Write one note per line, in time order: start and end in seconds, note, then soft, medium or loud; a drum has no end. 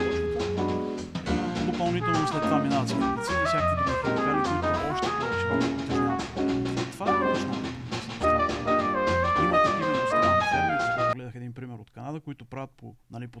0.00 0.93 G#4 medium
0.10 0.39 E2 medium
0.10 brush sweep soft
0.10 snare soft
0.28 kick medium
0.39 0.68 F#2 medium
0.39 snare medium
0.39 hi-hat pedal medium
0.56 0.95 G#3 medium
0.56 0.95 B3 medium
0.56 0.96 D4 medium
0.56 0.96 F#4 medium
0.56 snare soft
0.68 0.97 G#2 medium
0.68 brush sweep soft
0.68 snare soft
0.97 1.26 E2 medium
0.97 hi-hat pedal medium
1.15 mid tom medium
1.26 1.36 D#2 medium
1.26 1.42 G3 medium
1.26 1.42 A#3 medium
1.26 1.43 D4 medium
1.26 1.43 F4 medium
1.26 brush sweep soft
1.26 kick medium
1.26 snare soft
1.26 crash medium
1.36 1.44 D2 soft
1.45 1.54 A#1 medium
1.55 1.84 D2 medium
1.55 1.71 G3 soft
1.55 1.72 A#3 soft
1.55 1.72 D4 soft
1.55 1.72 F4 medium
1.55 snare medium
1.55 hi-hat pedal medium
1.73 snare soft
1.85 2.13 A#1 medium
1.85 brush sweep soft
1.85 snare soft
2.01 2.17 G#4 medium
2.13 2.41 G#1 medium
2.13 2.33 G4 medium
2.13 snare medium
2.13 hi-hat pedal medium
2.30 2.60 D#4 medium
2.30 snare soft
2.42 2.70 G1 medium
2.42 2.85 A3 medium
2.42 2.85 A#3 medium
2.42 2.85 C#4 soft
2.42 2.85 F4 medium
2.42 brush sweep soft
2.42 snare soft
2.70 2.99 A#1 medium
2.70 snare medium
2.70 hi-hat pedal medium
2.88 2.99 G3 medium
2.88 2.99 A#3 medium
2.88 3.00 C#4 soft
2.88 3.00 E4 medium
2.88 snare soft
3.00 3.16 C2 medium
3.00 3.16 G4 medium
3.00 brush sweep soft
3.00 snare soft
3.16 3.29 A#4 medium
3.16 muted upright bass stroke soft
3.28 3.57 E2 medium
3.28 3.47 C#5 medium
3.28 snare medium
3.28 hi-hat pedal medium
3.46 3.62 E5 loud
3.46 snare soft
3.57 3.85 F2 medium
3.57 3.75 D#5 medium
3.57 brush sweep medium
3.57 snare soft
3.76 3.90 D5 medium
3.86 4.14 D2 medium
3.86 4.02 C5 medium
3.86 snare medium
3.86 hi-hat pedal medium
4.03 4.43 G#3 medium
4.03 4.43 C4 medium
4.03 4.43 D#4 medium
4.03 4.43 G4 medium
4.03 4.19 A#4 medium
4.03 snare soft
4.15 4.43 D#2 medium
4.15 4.35 G#4 medium
4.15 brush sweep soft
4.15 snare soft
4.33 4.48 G4 medium
4.43 4.73 F2 medium
4.43 4.61 F4 medium
4.43 snare medium
4.43 hi-hat pedal medium
4.62 4.72 B3 medium
4.62 4.78 D#4 medium
4.62 4.73 D#4 medium
4.62 4.73 E4 soft
4.62 4.73 G#4 medium
4.62 snare soft
4.73 5.01 C#2 medium
4.73 4.92 E4 medium
4.73 brush sweep soft
4.73 snare soft
4.91 5.08 F#4 medium
5.02 5.30 E2 medium
5.02 snare medium
5.02 hi-hat pedal medium
5.06 5.24 G#4 medium
5.20 5.62 A#4 loud
5.20 snare soft
5.31 5.59 F#2 medium
5.31 brush sweep soft
5.31 snare soft
5.49 5.87 A#3 medium
5.49 5.88 C#4 medium
5.49 5.88 E4 medium
5.49 5.88 G#4 medium
5.60 5.88 E2 medium
5.60 snare medium
5.60 hi-hat pedal medium
5.77 snare soft
5.89 6.17 D#2 medium
5.89 6.05 G#3 medium
5.89 6.05 C#4 medium
5.89 6.05 D#4 medium
5.89 6.06 F#4 medium
5.89 brush sweep medium
5.89 snare soft
5.93 6.07 G#4 medium
6.08 6.18 F#4 medium
6.18 6.46 C#2 medium
6.18 snare medium
6.18 hi-hat pedal medium
6.35 6.73 G#3 medium
6.35 6.74 C#4 medium
6.35 6.74 D#4 medium
6.35 6.75 F#4 medium
6.35 snare soft
6.47 6.75 B1 medium
6.47 brush sweep soft
6.47 snare soft
6.65 snare soft
6.76 7.04 G#1 medium
6.76 snare medium
6.76 hi-hat pedal medium
7.05 7.33 F1 medium
7.05 7.21 G3 medium
7.05 7.21 B3 medium
7.05 7.21 D4 medium
7.05 7.21 F#4 medium
7.05 7.23 D5 medium
7.05 brush sweep soft
7.05 snare soft
7.22 7.63 G#3 medium
7.22 7.63 C4 soft
7.22 7.63 D#4 soft
7.22 7.64 G4 medium
7.22 7.34 C5 medium
7.34 7.62 G1 medium
7.34 snare medium
7.34 hi-hat pedal medium
7.52 snare soft
7.63 7.91 E1 medium
7.63 brush sweep soft
7.63 snare soft
7.91 8.20 G#1 medium
7.91 snare medium
7.91 hi-hat pedal medium
8.09 snare soft
8.20 8.48 D#2 medium
8.20 8.63 A#3 medium
8.20 8.63 D4 medium
8.20 8.63 F4 medium
8.20 8.64 G4 medium
8.20 8.38 D#5 loud
8.20 brush sweep medium
8.20 snare soft
8.38 8.45 D5 medium
8.48 8.77 D2 medium
8.48 snare medium
8.48 hi-hat pedal medium
8.65 9.04 A#3 medium
8.65 9.05 D4 medium
8.65 9.05 F4 medium
8.65 9.05 G4 medium
8.65 8.82 D#5 medium
8.65 snare soft
8.78 9.06 G2 medium
8.78 8.96 D5 medium
8.78 brush sweep soft
8.78 snare soft
8.95 9.25 C5 medium
9.06 9.34 F2 loud
9.06 snare medium
9.06 hi-hat pedal medium
9.23 9.52 D5 medium
9.23 snare soft
9.34 9.63 D#2 medium
9.34 9.78 A#3 medium
9.34 9.78 D4 medium
9.34 9.79 F4 medium
9.34 9.79 G4 medium
9.34 brush sweep soft
9.34 snare soft
9.52 9.68 D#5 loud
9.63 9.80 G2 medium
9.63 9.82 D5 medium
9.63 snare medium
9.63 hi-hat pedal medium
9.81 10.12 C5 medium
9.81 muted upright bass stroke soft
9.81 snare soft
9.92 10.09 G#2 medium
9.92 brush sweep medium
9.92 snare soft
10.10 10.21 A#3 medium
10.10 10.21 D#4 medium
10.10 10.22 E4 medium
10.10 10.22 G#4 medium
10.10 10.40 D#5 loud
10.10 muted upright bass stroke soft
10.21 10.38 F#2 medium
10.21 snare medium
10.21 hi-hat pedal medium
10.39 10.55 G#5 loud
10.39 muted upright bass stroke soft
10.39 snare soft
10.51 10.67 F2 medium
10.51 11.13 A#3 soft
10.51 11.13 D#4 soft
10.51 11.13 G4 soft
10.51 11.13 G#4 medium
10.51 10.71 G5 medium
10.51 brush sweep soft
10.51 snare soft
10.69 10.97 F5 medium
10.69 muted upright bass stroke soft
10.79 11.08 A#1 medium
10.79 snare medium
10.79 hi-hat pedal medium
10.89 snare soft
10.98 11.13 D#5 medium
10.98 snare soft
11.00 snare soft
11.08 11.13 G#1 medium
11.08 brush sweep soft
11.08 snare soft